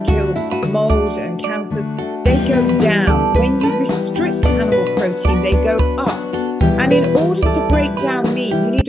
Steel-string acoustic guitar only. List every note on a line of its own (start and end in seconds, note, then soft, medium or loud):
0.08 0.35 D3 medium
0.08 0.36 A3 medium
0.08 0.35 D4 medium
0.08 0.34 F#4 loud
0.35 0.62 A3 soft
0.35 0.63 D4 soft
0.35 0.62 F#4 medium
0.62 0.90 D3 medium
0.62 0.90 A3 medium
0.62 0.89 D4 medium
0.62 0.88 F#4 medium
0.89 1.70 A3 soft
0.89 1.71 D4 medium
0.89 1.71 F#4 medium
1.70 1.98 D3 medium
1.70 1.99 A3 medium
1.70 1.98 D4 medium
1.70 1.97 F#4 medium
1.98 2.26 A3 soft
1.98 2.26 D4 medium
1.98 2.26 F#4 medium
2.26 2.80 E2 loud
2.26 2.80 B2 loud
2.26 2.79 E3 loud
2.26 2.80 G3 loud
2.26 2.81 B3 loud
2.26 2.81 G4 loud
2.80 3.07 E3 medium
2.80 3.07 G3 medium
2.80 3.06 B3 medium
2.80 3.06 G4 medium
3.07 3.33 E3 soft
3.07 3.34 G3 soft
3.07 3.34 B3 soft
3.07 3.34 G4 medium
3.34 3.87 E3 medium
3.34 3.88 G3 medium
3.34 3.90 B3 medium
3.34 3.90 G4 medium
3.89 4.16 E3 medium
3.89 4.16 G3 medium
3.89 4.15 B3 medium
3.89 4.14 G4 medium
4.16 4.43 E3 soft
4.16 4.44 G3 soft
4.16 4.43 B3 medium
4.16 4.43 G4 medium
4.43 4.98 B2 medium
4.43 4.96 F#3 medium
4.43 4.98 B3 medium
4.43 4.98 D4 medium
4.43 4.98 F#4 loud
4.97 5.25 F#3 medium
4.97 5.25 B3 medium
4.97 5.24 D4 medium
4.97 5.23 F#4 medium
5.25 5.52 B3 soft
5.25 5.52 D4 medium
5.25 5.52 F#4 medium
5.52 6.05 F#3 medium
5.52 6.06 B3 medium
5.52 6.06 D4 medium
5.52 6.07 F#4 medium
6.06 6.33 F#3 medium
6.06 6.34 B3 medium
6.06 6.33 D4 medium
6.06 6.32 F#4 medium
6.33 6.61 B3 medium
6.33 6.61 D4 medium
6.33 6.61 F#4 medium
6.61 7.15 E2 loud
6.61 7.15 B2 loud
6.61 7.13 E3 loud
6.61 7.15 G3 loud
6.61 7.15 E4 loud
6.61 7.17 G4 loud
7.15 7.42 E3 medium
7.15 7.43 G3 medium
7.15 7.42 E4 medium
7.15 7.41 G4 medium
7.42 7.68 E3 soft
7.42 7.69 G3 soft
7.42 7.70 E4 medium
7.42 7.70 G4 soft
7.69 8.22 E3 medium
7.69 8.24 G3 medium
7.69 8.24 E4 medium
7.69 8.25 G4 medium
8.23 8.51 E3 medium
8.23 8.51 G3 medium
8.23 8.50 E4 medium
8.23 8.49 G4 medium
8.50 8.78 E3 soft
8.50 8.78 G3 medium
8.50 8.79 E4 medium
8.50 8.78 G4 medium
8.78 8.81 G2 medium